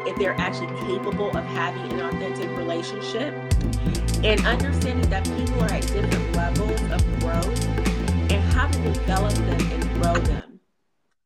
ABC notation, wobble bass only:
X:1
M:4/4
L:1/8
Q:"Swing 16ths" 1/4=138
K:Am
V:1 name="Wobble bass" clef=bass
z8 | z8 | A,,,2 A,,,3 E,,3- | E,, A,,,4 A,,,3 |
A,,,2 A,,,3 E,,3- | E,, A,,,6 E,,, |]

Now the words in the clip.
if they're actually capable of having an authentic relationship and understanding that people are at different levels of growth and how to develop them and grow them.